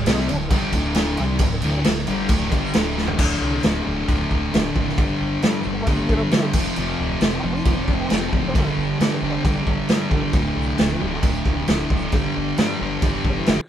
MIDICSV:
0, 0, Header, 1, 4, 480
1, 0, Start_track
1, 0, Tempo, 447094
1, 1513, Time_signature, 4, 2, 24, 8
1, 14615, End_track
2, 0, Start_track
2, 0, Title_t, "Distorted electric guitar"
2, 0, Program_c, 0, 30
2, 74, Note_on_c, 0, 48, 94
2, 80, Note_on_c, 0, 55, 100
2, 85, Note_on_c, 0, 60, 108
2, 305, Note_off_c, 0, 48, 0
2, 309, Note_off_c, 0, 55, 0
2, 311, Note_off_c, 0, 60, 0
2, 312, Note_on_c, 0, 38, 68
2, 320, Note_on_c, 0, 45, 75
2, 504, Note_off_c, 0, 38, 0
2, 508, Note_off_c, 0, 45, 0
2, 549, Note_on_c, 0, 43, 97
2, 554, Note_on_c, 0, 50, 104
2, 561, Note_on_c, 0, 55, 107
2, 783, Note_off_c, 0, 43, 0
2, 786, Note_off_c, 0, 50, 0
2, 790, Note_off_c, 0, 55, 0
2, 794, Note_on_c, 0, 38, 104
2, 805, Note_on_c, 0, 45, 91
2, 806, Note_on_c, 0, 50, 116
2, 1267, Note_off_c, 0, 38, 0
2, 1272, Note_off_c, 0, 45, 0
2, 1272, Note_off_c, 0, 50, 0
2, 1287, Note_on_c, 0, 55, 107
2, 1289, Note_on_c, 0, 48, 95
2, 1296, Note_on_c, 0, 60, 102
2, 1513, Note_off_c, 0, 55, 0
2, 1514, Note_off_c, 0, 48, 0
2, 1517, Note_off_c, 0, 60, 0
2, 1527, Note_on_c, 0, 38, 71
2, 1528, Note_on_c, 0, 45, 80
2, 1712, Note_off_c, 0, 38, 0
2, 1713, Note_off_c, 0, 45, 0
2, 1751, Note_on_c, 0, 38, 99
2, 1762, Note_on_c, 0, 45, 94
2, 1764, Note_on_c, 0, 50, 110
2, 1975, Note_off_c, 0, 38, 0
2, 1986, Note_off_c, 0, 45, 0
2, 1988, Note_on_c, 0, 38, 65
2, 1992, Note_off_c, 0, 50, 0
2, 1999, Note_on_c, 0, 45, 80
2, 2183, Note_off_c, 0, 38, 0
2, 2188, Note_off_c, 0, 45, 0
2, 2230, Note_on_c, 0, 43, 92
2, 2238, Note_on_c, 0, 50, 102
2, 2248, Note_on_c, 0, 55, 108
2, 2464, Note_off_c, 0, 43, 0
2, 2469, Note_off_c, 0, 50, 0
2, 2473, Note_off_c, 0, 55, 0
2, 2473, Note_on_c, 0, 38, 101
2, 2474, Note_on_c, 0, 45, 94
2, 2482, Note_on_c, 0, 50, 117
2, 2695, Note_off_c, 0, 38, 0
2, 2699, Note_off_c, 0, 50, 0
2, 2699, Note_on_c, 0, 43, 91
2, 2707, Note_off_c, 0, 45, 0
2, 2711, Note_on_c, 0, 50, 104
2, 2717, Note_on_c, 0, 55, 104
2, 2939, Note_off_c, 0, 43, 0
2, 2945, Note_off_c, 0, 50, 0
2, 2947, Note_on_c, 0, 38, 92
2, 2948, Note_off_c, 0, 55, 0
2, 2955, Note_on_c, 0, 45, 84
2, 2959, Note_on_c, 0, 50, 90
2, 3406, Note_off_c, 0, 38, 0
2, 3412, Note_off_c, 0, 45, 0
2, 3417, Note_off_c, 0, 50, 0
2, 3419, Note_on_c, 0, 38, 97
2, 3425, Note_on_c, 0, 45, 97
2, 3430, Note_on_c, 0, 50, 100
2, 3891, Note_off_c, 0, 38, 0
2, 3899, Note_off_c, 0, 45, 0
2, 3901, Note_off_c, 0, 50, 0
2, 3904, Note_on_c, 0, 38, 83
2, 3912, Note_on_c, 0, 45, 76
2, 3914, Note_on_c, 0, 50, 98
2, 4133, Note_off_c, 0, 38, 0
2, 4137, Note_off_c, 0, 45, 0
2, 4145, Note_off_c, 0, 50, 0
2, 4146, Note_on_c, 0, 38, 86
2, 4150, Note_on_c, 0, 45, 93
2, 4158, Note_on_c, 0, 50, 93
2, 4370, Note_off_c, 0, 38, 0
2, 4378, Note_off_c, 0, 45, 0
2, 4381, Note_off_c, 0, 50, 0
2, 4383, Note_on_c, 0, 38, 99
2, 4391, Note_on_c, 0, 45, 110
2, 4393, Note_on_c, 0, 50, 102
2, 4855, Note_off_c, 0, 38, 0
2, 4857, Note_off_c, 0, 45, 0
2, 4862, Note_off_c, 0, 50, 0
2, 4868, Note_on_c, 0, 38, 82
2, 4870, Note_on_c, 0, 45, 89
2, 4875, Note_on_c, 0, 50, 89
2, 5102, Note_off_c, 0, 38, 0
2, 5109, Note_off_c, 0, 45, 0
2, 5115, Note_off_c, 0, 50, 0
2, 5115, Note_on_c, 0, 38, 80
2, 5122, Note_on_c, 0, 45, 95
2, 5128, Note_on_c, 0, 50, 96
2, 5338, Note_off_c, 0, 38, 0
2, 5342, Note_off_c, 0, 45, 0
2, 5345, Note_off_c, 0, 50, 0
2, 5358, Note_on_c, 0, 43, 95
2, 5365, Note_on_c, 0, 50, 104
2, 5371, Note_on_c, 0, 55, 102
2, 5822, Note_off_c, 0, 43, 0
2, 5828, Note_off_c, 0, 50, 0
2, 5833, Note_off_c, 0, 55, 0
2, 5835, Note_on_c, 0, 43, 79
2, 5841, Note_on_c, 0, 50, 78
2, 5846, Note_on_c, 0, 55, 94
2, 6064, Note_off_c, 0, 43, 0
2, 6074, Note_off_c, 0, 50, 0
2, 6077, Note_on_c, 0, 43, 89
2, 6082, Note_off_c, 0, 55, 0
2, 6087, Note_on_c, 0, 50, 90
2, 6095, Note_on_c, 0, 55, 89
2, 6295, Note_off_c, 0, 43, 0
2, 6304, Note_off_c, 0, 55, 0
2, 6306, Note_off_c, 0, 50, 0
2, 6308, Note_on_c, 0, 43, 93
2, 6316, Note_on_c, 0, 55, 108
2, 6319, Note_on_c, 0, 50, 109
2, 6766, Note_off_c, 0, 43, 0
2, 6772, Note_off_c, 0, 50, 0
2, 6779, Note_on_c, 0, 43, 85
2, 6781, Note_off_c, 0, 55, 0
2, 6785, Note_on_c, 0, 50, 80
2, 6794, Note_on_c, 0, 55, 90
2, 7010, Note_off_c, 0, 43, 0
2, 7013, Note_off_c, 0, 50, 0
2, 7017, Note_off_c, 0, 55, 0
2, 7028, Note_on_c, 0, 41, 106
2, 7040, Note_on_c, 0, 48, 104
2, 7042, Note_on_c, 0, 53, 114
2, 7258, Note_off_c, 0, 41, 0
2, 7264, Note_off_c, 0, 48, 0
2, 7267, Note_off_c, 0, 53, 0
2, 7271, Note_on_c, 0, 41, 99
2, 7277, Note_on_c, 0, 48, 109
2, 7279, Note_on_c, 0, 53, 108
2, 7732, Note_off_c, 0, 41, 0
2, 7737, Note_off_c, 0, 48, 0
2, 7741, Note_off_c, 0, 53, 0
2, 7745, Note_on_c, 0, 41, 84
2, 7750, Note_on_c, 0, 48, 96
2, 7754, Note_on_c, 0, 53, 86
2, 7965, Note_off_c, 0, 41, 0
2, 7975, Note_off_c, 0, 48, 0
2, 7977, Note_off_c, 0, 53, 0
2, 7978, Note_on_c, 0, 41, 86
2, 7987, Note_on_c, 0, 48, 89
2, 7990, Note_on_c, 0, 53, 103
2, 8201, Note_off_c, 0, 41, 0
2, 8206, Note_off_c, 0, 48, 0
2, 8210, Note_off_c, 0, 53, 0
2, 8214, Note_on_c, 0, 41, 93
2, 8219, Note_on_c, 0, 48, 106
2, 8223, Note_on_c, 0, 53, 103
2, 8672, Note_off_c, 0, 41, 0
2, 8680, Note_off_c, 0, 48, 0
2, 8684, Note_on_c, 0, 41, 82
2, 8688, Note_off_c, 0, 53, 0
2, 8693, Note_on_c, 0, 48, 83
2, 8701, Note_on_c, 0, 53, 83
2, 8918, Note_off_c, 0, 41, 0
2, 8927, Note_off_c, 0, 48, 0
2, 8931, Note_on_c, 0, 41, 88
2, 8937, Note_off_c, 0, 53, 0
2, 8940, Note_on_c, 0, 48, 87
2, 8950, Note_on_c, 0, 53, 91
2, 9166, Note_off_c, 0, 41, 0
2, 9170, Note_off_c, 0, 48, 0
2, 9175, Note_off_c, 0, 53, 0
2, 9178, Note_on_c, 0, 43, 91
2, 9180, Note_on_c, 0, 50, 103
2, 9187, Note_on_c, 0, 55, 111
2, 9645, Note_off_c, 0, 43, 0
2, 9653, Note_off_c, 0, 50, 0
2, 9656, Note_off_c, 0, 55, 0
2, 9658, Note_on_c, 0, 43, 79
2, 9665, Note_on_c, 0, 50, 87
2, 9669, Note_on_c, 0, 55, 103
2, 9892, Note_off_c, 0, 43, 0
2, 9897, Note_off_c, 0, 50, 0
2, 9905, Note_on_c, 0, 43, 85
2, 9906, Note_off_c, 0, 55, 0
2, 9910, Note_on_c, 0, 50, 104
2, 9919, Note_on_c, 0, 55, 93
2, 10124, Note_off_c, 0, 43, 0
2, 10130, Note_off_c, 0, 50, 0
2, 10134, Note_off_c, 0, 55, 0
2, 10137, Note_on_c, 0, 43, 105
2, 10143, Note_on_c, 0, 50, 97
2, 10147, Note_on_c, 0, 55, 118
2, 10606, Note_off_c, 0, 43, 0
2, 10612, Note_off_c, 0, 50, 0
2, 10617, Note_off_c, 0, 55, 0
2, 10619, Note_on_c, 0, 43, 82
2, 10625, Note_on_c, 0, 50, 81
2, 10630, Note_on_c, 0, 55, 84
2, 10840, Note_off_c, 0, 43, 0
2, 10846, Note_off_c, 0, 50, 0
2, 10853, Note_on_c, 0, 43, 82
2, 10855, Note_off_c, 0, 55, 0
2, 10859, Note_on_c, 0, 50, 89
2, 10868, Note_on_c, 0, 55, 92
2, 11087, Note_off_c, 0, 43, 0
2, 11090, Note_off_c, 0, 50, 0
2, 11094, Note_off_c, 0, 55, 0
2, 11101, Note_on_c, 0, 38, 98
2, 11105, Note_on_c, 0, 45, 102
2, 11113, Note_on_c, 0, 50, 110
2, 11553, Note_off_c, 0, 38, 0
2, 11563, Note_off_c, 0, 45, 0
2, 11566, Note_on_c, 0, 38, 91
2, 11570, Note_off_c, 0, 50, 0
2, 11575, Note_on_c, 0, 45, 79
2, 11582, Note_on_c, 0, 50, 89
2, 11808, Note_off_c, 0, 38, 0
2, 11808, Note_off_c, 0, 45, 0
2, 11816, Note_off_c, 0, 50, 0
2, 11821, Note_on_c, 0, 38, 79
2, 11821, Note_on_c, 0, 45, 92
2, 11829, Note_on_c, 0, 50, 108
2, 12045, Note_off_c, 0, 38, 0
2, 12051, Note_off_c, 0, 45, 0
2, 12058, Note_on_c, 0, 38, 89
2, 12059, Note_off_c, 0, 50, 0
2, 12064, Note_on_c, 0, 45, 95
2, 12072, Note_on_c, 0, 50, 106
2, 12530, Note_off_c, 0, 38, 0
2, 12531, Note_off_c, 0, 45, 0
2, 12542, Note_on_c, 0, 38, 82
2, 12544, Note_on_c, 0, 45, 82
2, 12547, Note_off_c, 0, 50, 0
2, 12560, Note_on_c, 0, 50, 85
2, 12763, Note_off_c, 0, 38, 0
2, 12776, Note_on_c, 0, 38, 94
2, 12778, Note_off_c, 0, 45, 0
2, 12779, Note_off_c, 0, 50, 0
2, 12791, Note_on_c, 0, 45, 93
2, 12792, Note_on_c, 0, 50, 93
2, 13008, Note_off_c, 0, 38, 0
2, 13013, Note_off_c, 0, 50, 0
2, 13016, Note_off_c, 0, 45, 0
2, 13021, Note_on_c, 0, 43, 96
2, 13026, Note_on_c, 0, 50, 98
2, 13030, Note_on_c, 0, 55, 103
2, 13485, Note_off_c, 0, 43, 0
2, 13498, Note_off_c, 0, 50, 0
2, 13498, Note_on_c, 0, 43, 81
2, 13504, Note_off_c, 0, 55, 0
2, 13511, Note_on_c, 0, 50, 93
2, 13517, Note_on_c, 0, 55, 90
2, 13728, Note_off_c, 0, 43, 0
2, 13735, Note_off_c, 0, 50, 0
2, 13741, Note_on_c, 0, 43, 83
2, 13743, Note_off_c, 0, 55, 0
2, 13748, Note_on_c, 0, 50, 102
2, 13756, Note_on_c, 0, 55, 98
2, 13969, Note_off_c, 0, 43, 0
2, 13981, Note_off_c, 0, 50, 0
2, 13982, Note_on_c, 0, 43, 101
2, 13983, Note_off_c, 0, 55, 0
2, 13994, Note_on_c, 0, 50, 105
2, 13996, Note_on_c, 0, 55, 114
2, 14457, Note_off_c, 0, 43, 0
2, 14462, Note_off_c, 0, 50, 0
2, 14466, Note_off_c, 0, 55, 0
2, 14470, Note_on_c, 0, 43, 85
2, 14475, Note_on_c, 0, 50, 86
2, 14479, Note_on_c, 0, 55, 96
2, 14615, Note_off_c, 0, 43, 0
2, 14615, Note_off_c, 0, 50, 0
2, 14615, Note_off_c, 0, 55, 0
2, 14615, End_track
3, 0, Start_track
3, 0, Title_t, "Picked electric bass"
3, 0, Program_c, 1, 34
3, 69, Note_on_c, 1, 36, 107
3, 293, Note_off_c, 1, 36, 0
3, 311, Note_on_c, 1, 26, 97
3, 535, Note_off_c, 1, 26, 0
3, 543, Note_on_c, 1, 31, 110
3, 770, Note_off_c, 1, 31, 0
3, 782, Note_on_c, 1, 26, 105
3, 1233, Note_off_c, 1, 26, 0
3, 1278, Note_on_c, 1, 36, 102
3, 1493, Note_off_c, 1, 36, 0
3, 1499, Note_on_c, 1, 26, 89
3, 1729, Note_off_c, 1, 26, 0
3, 1750, Note_on_c, 1, 26, 109
3, 1974, Note_off_c, 1, 26, 0
3, 1990, Note_on_c, 1, 26, 97
3, 2215, Note_off_c, 1, 26, 0
3, 2234, Note_on_c, 1, 31, 115
3, 2451, Note_off_c, 1, 31, 0
3, 2457, Note_on_c, 1, 26, 107
3, 2688, Note_off_c, 1, 26, 0
3, 2699, Note_on_c, 1, 31, 96
3, 2929, Note_off_c, 1, 31, 0
3, 2944, Note_on_c, 1, 26, 94
3, 3395, Note_off_c, 1, 26, 0
3, 3423, Note_on_c, 1, 26, 97
3, 3595, Note_off_c, 1, 26, 0
3, 3661, Note_on_c, 1, 36, 89
3, 3833, Note_off_c, 1, 36, 0
3, 3903, Note_on_c, 1, 26, 98
3, 4074, Note_off_c, 1, 26, 0
3, 4147, Note_on_c, 1, 26, 101
3, 4317, Note_off_c, 1, 26, 0
3, 4386, Note_on_c, 1, 26, 103
3, 4556, Note_off_c, 1, 26, 0
3, 4626, Note_on_c, 1, 26, 92
3, 4796, Note_off_c, 1, 26, 0
3, 4865, Note_on_c, 1, 26, 86
3, 5035, Note_off_c, 1, 26, 0
3, 5105, Note_on_c, 1, 30, 94
3, 5275, Note_off_c, 1, 30, 0
3, 5345, Note_on_c, 1, 31, 93
3, 5515, Note_off_c, 1, 31, 0
3, 5586, Note_on_c, 1, 31, 88
3, 5756, Note_off_c, 1, 31, 0
3, 5829, Note_on_c, 1, 43, 103
3, 5998, Note_off_c, 1, 43, 0
3, 6068, Note_on_c, 1, 31, 108
3, 6237, Note_off_c, 1, 31, 0
3, 6299, Note_on_c, 1, 31, 99
3, 6471, Note_off_c, 1, 31, 0
3, 6543, Note_on_c, 1, 31, 96
3, 6714, Note_off_c, 1, 31, 0
3, 6786, Note_on_c, 1, 43, 97
3, 6956, Note_off_c, 1, 43, 0
3, 7015, Note_on_c, 1, 29, 93
3, 7188, Note_off_c, 1, 29, 0
3, 7266, Note_on_c, 1, 29, 96
3, 7435, Note_off_c, 1, 29, 0
3, 7503, Note_on_c, 1, 26, 96
3, 7673, Note_off_c, 1, 26, 0
3, 7736, Note_on_c, 1, 29, 100
3, 7909, Note_off_c, 1, 29, 0
3, 7977, Note_on_c, 1, 29, 107
3, 8150, Note_off_c, 1, 29, 0
3, 8220, Note_on_c, 1, 29, 101
3, 8391, Note_off_c, 1, 29, 0
3, 8456, Note_on_c, 1, 29, 98
3, 8629, Note_off_c, 1, 29, 0
3, 8703, Note_on_c, 1, 29, 90
3, 8873, Note_off_c, 1, 29, 0
3, 8941, Note_on_c, 1, 30, 94
3, 9179, Note_off_c, 1, 30, 0
3, 9179, Note_on_c, 1, 31, 94
3, 9351, Note_off_c, 1, 31, 0
3, 9413, Note_on_c, 1, 31, 92
3, 9587, Note_off_c, 1, 31, 0
3, 9665, Note_on_c, 1, 43, 102
3, 9834, Note_off_c, 1, 43, 0
3, 9893, Note_on_c, 1, 31, 103
3, 10067, Note_off_c, 1, 31, 0
3, 10138, Note_on_c, 1, 31, 104
3, 10310, Note_off_c, 1, 31, 0
3, 10377, Note_on_c, 1, 31, 95
3, 10550, Note_off_c, 1, 31, 0
3, 10621, Note_on_c, 1, 43, 96
3, 10792, Note_off_c, 1, 43, 0
3, 10858, Note_on_c, 1, 31, 89
3, 11030, Note_off_c, 1, 31, 0
3, 11089, Note_on_c, 1, 26, 96
3, 11265, Note_off_c, 1, 26, 0
3, 11335, Note_on_c, 1, 36, 94
3, 11509, Note_off_c, 1, 36, 0
3, 11578, Note_on_c, 1, 26, 93
3, 11750, Note_off_c, 1, 26, 0
3, 11820, Note_on_c, 1, 26, 97
3, 11992, Note_off_c, 1, 26, 0
3, 12050, Note_on_c, 1, 26, 100
3, 12225, Note_off_c, 1, 26, 0
3, 12297, Note_on_c, 1, 26, 89
3, 12469, Note_off_c, 1, 26, 0
3, 12537, Note_on_c, 1, 26, 89
3, 12710, Note_off_c, 1, 26, 0
3, 12777, Note_on_c, 1, 26, 91
3, 12950, Note_off_c, 1, 26, 0
3, 13016, Note_on_c, 1, 31, 104
3, 13189, Note_off_c, 1, 31, 0
3, 13277, Note_on_c, 1, 31, 97
3, 13443, Note_off_c, 1, 31, 0
3, 13508, Note_on_c, 1, 43, 103
3, 13676, Note_off_c, 1, 43, 0
3, 13748, Note_on_c, 1, 31, 105
3, 13917, Note_off_c, 1, 31, 0
3, 13977, Note_on_c, 1, 31, 103
3, 14149, Note_off_c, 1, 31, 0
3, 14216, Note_on_c, 1, 31, 94
3, 14388, Note_off_c, 1, 31, 0
3, 14469, Note_on_c, 1, 30, 94
3, 14615, Note_off_c, 1, 30, 0
3, 14615, End_track
4, 0, Start_track
4, 0, Title_t, "Drums"
4, 64, Note_on_c, 9, 49, 92
4, 75, Note_on_c, 9, 38, 121
4, 172, Note_off_c, 9, 49, 0
4, 183, Note_off_c, 9, 38, 0
4, 198, Note_on_c, 9, 38, 33
4, 305, Note_off_c, 9, 38, 0
4, 309, Note_on_c, 9, 49, 74
4, 417, Note_off_c, 9, 49, 0
4, 543, Note_on_c, 9, 36, 116
4, 543, Note_on_c, 9, 49, 86
4, 650, Note_off_c, 9, 36, 0
4, 650, Note_off_c, 9, 49, 0
4, 779, Note_on_c, 9, 49, 70
4, 780, Note_on_c, 9, 36, 81
4, 886, Note_off_c, 9, 49, 0
4, 888, Note_off_c, 9, 36, 0
4, 1014, Note_on_c, 9, 49, 86
4, 1025, Note_on_c, 9, 38, 111
4, 1121, Note_off_c, 9, 49, 0
4, 1132, Note_off_c, 9, 38, 0
4, 1257, Note_on_c, 9, 49, 64
4, 1364, Note_off_c, 9, 49, 0
4, 1490, Note_on_c, 9, 49, 90
4, 1498, Note_on_c, 9, 36, 109
4, 1598, Note_off_c, 9, 49, 0
4, 1606, Note_off_c, 9, 36, 0
4, 1735, Note_on_c, 9, 49, 70
4, 1843, Note_off_c, 9, 49, 0
4, 1979, Note_on_c, 9, 49, 89
4, 1990, Note_on_c, 9, 38, 116
4, 2086, Note_off_c, 9, 49, 0
4, 2097, Note_off_c, 9, 38, 0
4, 2109, Note_on_c, 9, 38, 34
4, 2216, Note_off_c, 9, 38, 0
4, 2220, Note_on_c, 9, 49, 61
4, 2327, Note_off_c, 9, 49, 0
4, 2455, Note_on_c, 9, 49, 82
4, 2461, Note_on_c, 9, 36, 110
4, 2562, Note_off_c, 9, 49, 0
4, 2569, Note_off_c, 9, 36, 0
4, 2701, Note_on_c, 9, 49, 66
4, 2702, Note_on_c, 9, 36, 88
4, 2809, Note_off_c, 9, 49, 0
4, 2810, Note_off_c, 9, 36, 0
4, 2936, Note_on_c, 9, 49, 82
4, 2947, Note_on_c, 9, 38, 115
4, 3044, Note_off_c, 9, 49, 0
4, 3054, Note_off_c, 9, 38, 0
4, 3196, Note_on_c, 9, 38, 68
4, 3297, Note_on_c, 9, 43, 98
4, 3303, Note_off_c, 9, 38, 0
4, 3405, Note_off_c, 9, 43, 0
4, 3421, Note_on_c, 9, 49, 60
4, 3421, Note_on_c, 9, 57, 114
4, 3423, Note_on_c, 9, 36, 118
4, 3529, Note_off_c, 9, 49, 0
4, 3529, Note_off_c, 9, 57, 0
4, 3530, Note_off_c, 9, 36, 0
4, 3897, Note_on_c, 9, 49, 69
4, 3908, Note_on_c, 9, 38, 114
4, 4004, Note_off_c, 9, 49, 0
4, 4015, Note_off_c, 9, 38, 0
4, 4386, Note_on_c, 9, 36, 106
4, 4386, Note_on_c, 9, 49, 65
4, 4493, Note_off_c, 9, 36, 0
4, 4493, Note_off_c, 9, 49, 0
4, 4626, Note_on_c, 9, 36, 85
4, 4734, Note_off_c, 9, 36, 0
4, 4872, Note_on_c, 9, 49, 63
4, 4882, Note_on_c, 9, 38, 111
4, 4979, Note_off_c, 9, 49, 0
4, 4990, Note_off_c, 9, 38, 0
4, 5107, Note_on_c, 9, 36, 85
4, 5214, Note_off_c, 9, 36, 0
4, 5248, Note_on_c, 9, 38, 34
4, 5345, Note_on_c, 9, 49, 58
4, 5346, Note_on_c, 9, 36, 112
4, 5355, Note_off_c, 9, 38, 0
4, 5453, Note_off_c, 9, 36, 0
4, 5453, Note_off_c, 9, 49, 0
4, 5823, Note_on_c, 9, 49, 61
4, 5834, Note_on_c, 9, 38, 115
4, 5930, Note_off_c, 9, 49, 0
4, 5941, Note_off_c, 9, 38, 0
4, 6297, Note_on_c, 9, 49, 60
4, 6302, Note_on_c, 9, 36, 107
4, 6405, Note_off_c, 9, 49, 0
4, 6409, Note_off_c, 9, 36, 0
4, 6541, Note_on_c, 9, 36, 94
4, 6648, Note_off_c, 9, 36, 0
4, 6778, Note_on_c, 9, 49, 58
4, 6789, Note_on_c, 9, 38, 116
4, 6886, Note_off_c, 9, 49, 0
4, 6896, Note_off_c, 9, 38, 0
4, 7014, Note_on_c, 9, 49, 109
4, 7019, Note_on_c, 9, 36, 105
4, 7121, Note_off_c, 9, 49, 0
4, 7126, Note_off_c, 9, 36, 0
4, 7258, Note_on_c, 9, 49, 69
4, 7365, Note_off_c, 9, 49, 0
4, 7738, Note_on_c, 9, 49, 72
4, 7749, Note_on_c, 9, 38, 114
4, 7845, Note_off_c, 9, 49, 0
4, 7856, Note_off_c, 9, 38, 0
4, 8215, Note_on_c, 9, 49, 66
4, 8220, Note_on_c, 9, 36, 113
4, 8322, Note_off_c, 9, 49, 0
4, 8327, Note_off_c, 9, 36, 0
4, 8458, Note_on_c, 9, 36, 93
4, 8566, Note_off_c, 9, 36, 0
4, 8696, Note_on_c, 9, 49, 69
4, 8707, Note_on_c, 9, 38, 106
4, 8803, Note_off_c, 9, 49, 0
4, 8814, Note_off_c, 9, 38, 0
4, 8941, Note_on_c, 9, 36, 94
4, 9048, Note_off_c, 9, 36, 0
4, 9181, Note_on_c, 9, 36, 115
4, 9184, Note_on_c, 9, 49, 60
4, 9288, Note_off_c, 9, 36, 0
4, 9292, Note_off_c, 9, 49, 0
4, 9667, Note_on_c, 9, 49, 66
4, 9678, Note_on_c, 9, 38, 116
4, 9774, Note_off_c, 9, 49, 0
4, 9785, Note_off_c, 9, 38, 0
4, 10142, Note_on_c, 9, 36, 109
4, 10146, Note_on_c, 9, 49, 62
4, 10250, Note_off_c, 9, 36, 0
4, 10253, Note_off_c, 9, 49, 0
4, 10379, Note_on_c, 9, 36, 93
4, 10486, Note_off_c, 9, 36, 0
4, 10613, Note_on_c, 9, 49, 60
4, 10624, Note_on_c, 9, 38, 117
4, 10720, Note_off_c, 9, 49, 0
4, 10731, Note_off_c, 9, 38, 0
4, 10857, Note_on_c, 9, 36, 94
4, 10964, Note_off_c, 9, 36, 0
4, 11090, Note_on_c, 9, 49, 60
4, 11095, Note_on_c, 9, 36, 102
4, 11197, Note_off_c, 9, 49, 0
4, 11202, Note_off_c, 9, 36, 0
4, 11574, Note_on_c, 9, 49, 62
4, 11585, Note_on_c, 9, 38, 115
4, 11682, Note_off_c, 9, 49, 0
4, 11692, Note_off_c, 9, 38, 0
4, 12053, Note_on_c, 9, 49, 71
4, 12057, Note_on_c, 9, 36, 112
4, 12160, Note_off_c, 9, 49, 0
4, 12164, Note_off_c, 9, 36, 0
4, 12299, Note_on_c, 9, 36, 88
4, 12406, Note_off_c, 9, 36, 0
4, 12535, Note_on_c, 9, 49, 68
4, 12545, Note_on_c, 9, 38, 116
4, 12642, Note_off_c, 9, 49, 0
4, 12653, Note_off_c, 9, 38, 0
4, 12779, Note_on_c, 9, 36, 91
4, 12886, Note_off_c, 9, 36, 0
4, 13012, Note_on_c, 9, 49, 63
4, 13019, Note_on_c, 9, 36, 107
4, 13120, Note_off_c, 9, 49, 0
4, 13127, Note_off_c, 9, 36, 0
4, 13501, Note_on_c, 9, 49, 67
4, 13511, Note_on_c, 9, 38, 111
4, 13608, Note_off_c, 9, 49, 0
4, 13619, Note_off_c, 9, 38, 0
4, 13977, Note_on_c, 9, 49, 61
4, 13982, Note_on_c, 9, 36, 115
4, 14084, Note_off_c, 9, 49, 0
4, 14089, Note_off_c, 9, 36, 0
4, 14220, Note_on_c, 9, 36, 94
4, 14328, Note_off_c, 9, 36, 0
4, 14455, Note_on_c, 9, 49, 61
4, 14466, Note_on_c, 9, 38, 115
4, 14562, Note_off_c, 9, 49, 0
4, 14573, Note_off_c, 9, 38, 0
4, 14615, End_track
0, 0, End_of_file